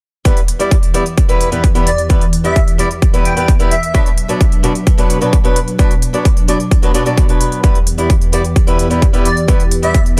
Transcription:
0.25 analog synth pad E2 E3 G4 B4, steel-string acoustic guitar G3 B3 E4 B4, kick, closed hi-hat
0.37 closed hi-hat
0.48 closed hi-hat
0.59 steel-string acoustic guitar G3 B3 E4 D5, closed hi-hat
0.71 kick, closed hi-hat
0.83 closed hi-hat
0.94 steel-string acoustic guitar G3 B3 E4 D5, closed hi-hat
1.06 closed hi-hat
1.18 kick, closed hi-hat
1.28 steel-string acoustic guitar G3 B3 E4 B4, closed hi-hat
1.41 closed hi-hat
1.52 steel-string acoustic guitar G3 B3 E4 B4, closed hi-hat
1.64 kick, closed hi-hat
1.75 steel-string acoustic guitar G3 B3 E4 B4, closed hi-hat
1.87 digital synth lead D5, closed hi-hat
1.98 closed hi-hat
2.09 steel-string acoustic guitar G3 B3 E4 B4, kick, closed hi-hat
2.21 closed hi-hat
2.33 closed hi-hat
2.44 steel-string acoustic guitar G3 B3 E4 D5, digital synth lead E5, closed hi-hat
2.56 kick, closed hi-hat
2.68 closed hi-hat
2.78 steel-string acoustic guitar G3 B3 E4 D5, closed hi-hat
2.91 closed hi-hat
3.02 kick, closed hi-hat
3.13 steel-string acoustic guitar G3 B3 E4 B4, closed hi-hat
3.25 digital synth lead G5, closed hi-hat
3.36 steel-string acoustic guitar G3 B3 E4 B4, digital synth lead G5, closed hi-hat
3.48 kick, closed hi-hat
3.59 steel-string acoustic guitar G3 B3 E4 B4, closed hi-hat
3.71 digital synth lead E5, closed hi-hat
3.83 closed hi-hat
3.94 steel-string acoustic guitar B2 F#3 B3 D4 B4, analog synth pad B2 F#3 D4, kick, closed hi-hat
4.06 closed hi-hat
4.18 closed hi-hat
4.28 steel-string acoustic guitar B2 F#3 B3 D4 D5, closed hi-hat
4.41 kick, closed hi-hat
4.52 closed hi-hat
4.63 steel-string acoustic guitar B2 F#3 B3 D4 D5, closed hi-hat
4.75 closed hi-hat
4.87 kick, closed hi-hat
4.98 steel-string acoustic guitar B2 F#3 B3 D4 B4, closed hi-hat
5.10 closed hi-hat
5.21 steel-string acoustic guitar B2 F#3 B3 D4 B4, closed hi-hat
5.33 kick, closed hi-hat
5.44 steel-string acoustic guitar B2 F#3 B3 D4 B4, closed hi-hat
5.56 closed hi-hat
5.68 closed hi-hat
5.78 steel-string acoustic guitar B2 F#3 B3 D4 B4, kick, closed hi-hat
5.91 closed hi-hat
6.02 closed hi-hat
6.13 steel-string acoustic guitar B2 F#3 B3 D4 D5, closed hi-hat
6.25 kick, closed hi-hat
6.37 closed hi-hat
6.48 steel-string acoustic guitar B2 F#3 B3 D4 D5, closed hi-hat
6.60 closed hi-hat
6.71 kick, closed hi-hat
6.82 steel-string acoustic guitar B2 F#3 B3 D4 B4, closed hi-hat
6.94 steel-string acoustic guitar B2 F#3 B3 D4 D5, closed hi-hat
7.05 steel-string acoustic guitar B2 F#3 B3 D4 D5, closed hi-hat
7.17 kick, closed hi-hat
7.28 steel-string acoustic guitar B2 F#3 B3 D4 B4, closed hi-hat
7.41 closed hi-hat
7.52 closed hi-hat
7.63 analog synth pad E2 E3 B3 G4, steel-string acoustic guitar G3 B3 E4 B4, kick, closed hi-hat
7.75 closed hi-hat
7.87 closed hi-hat
7.98 steel-string acoustic guitar G3 B3 E4 D5, closed hi-hat
8.10 kick, closed hi-hat
8.21 closed hi-hat
8.32 steel-string acoustic guitar G3 B3 E4 D5, closed hi-hat
8.44 closed hi-hat
8.56 kick, closed hi-hat
8.67 steel-string acoustic guitar G3 B3 E4 B4, closed hi-hat
8.79 closed hi-hat
8.90 steel-string acoustic guitar G3 B3 E4 B4, closed hi-hat
9.02 kick, closed hi-hat
9.13 steel-string acoustic guitar G3 B3 E4 B4, closed hi-hat
9.25 digital synth lead D5, closed hi-hat
9.37 closed hi-hat
9.48 steel-string acoustic guitar G3 B3 E4 B4, kick, closed hi-hat
9.60 closed hi-hat
9.71 closed hi-hat
9.82 steel-string acoustic guitar G3 B3 E4 D5, digital synth lead E5, closed hi-hat
9.94 kick, closed hi-hat
10.06 closed hi-hat

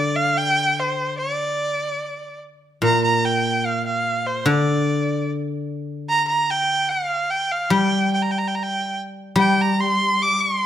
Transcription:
Already playing: guzheng D3 G3, erhu D5
0.16 erhu F5
0.37 erhu G5
0.79 erhu C5
1.18 erhu D5
2.82 guzheng A#2, erhu A#5
3.04 erhu A#5
3.25 erhu G5
3.66 erhu F5
3.86 erhu F5
4.26 erhu C5
4.46 guzheng D3, erhu D5
6.09 erhu A#5
6.28 erhu A#5
6.50 erhu G5
6.90 erhu F5
7.31 erhu G5
7.51 erhu F5
7.70 guzheng G3, erhu G5
8.14 erhu G5
8.22 erhu A#5
8.31 erhu G5
8.38 erhu A#5
8.48 erhu G5
8.55 erhu A#5
8.63 erhu G5
9.36 guzheng G3, erhu G5
9.61 erhu A#5
9.80 erhu C6
10.22 erhu D6
10.40 erhu C6

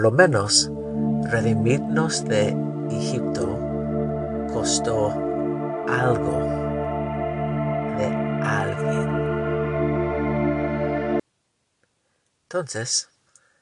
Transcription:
0.09 analog synth bass D2, string machine D3, synth texture E5
0.55 string machine A3
0.60 string machine D4
0.88 string machine F4
2.95 analog synth bass D2
5.81 analog synth bass D2
8.66 analog synth bass D2

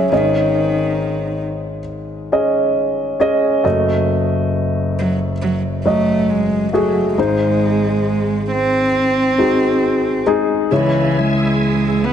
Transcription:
Already playing: cello F#3, grand piano C#4 G#4 E5
0.12 grand piano G#1 G#2 C#4 G#4 D#5, cello D#3
2.32 grand piano C#4 G#4 D#5
3.20 grand piano C#4 G#4 D#5
3.64 grand piano F#1 F#2 A3 F#4 D#5
4.99 cello F#3
5.42 cello F#3
5.85 grand piano F#3 F#4 D#5, cello A3
6.30 cello G#3
6.73 cello F#3, grand piano A3 F#4 G#4
7.17 grand piano G#1 G#2 G#3 D#4 C5, cello G#3
8.52 cello C4
9.38 grand piano G#3 D#4 F#4
10.26 grand piano G#3 D#4 G#4
10.71 tonewheel organ C#2 C#3 E3 E4 G#4, grand piano C#2 C#3 G#3 E4 C#5, cello E3
11.19 cello G#3
12.05 cello B3

